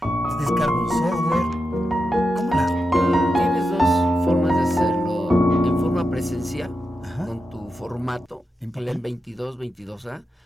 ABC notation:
X:1
M:3/4
L:1/8
Q:1/4=136
K:Bbm
V:1 name="Grand piano"
d' e' d' c' b d' | c'3 b a2 | b2 c' b a2 | =a3 b a2 |
[B,,,F,,F,B,DFd']6- | [B,,,F,,F,B,DFd']6 |]
V:2 name="Grand piano"
B,,,2 [F,B,B]2 [F,B,B]2 | E,,2 [G,B,B]2 [G,B,B]2 | F,,2 [F,DB]2 [F,DB]2 | F,,2 [F,Ec]2 [F,Ec]2 |
z6 | z6 |]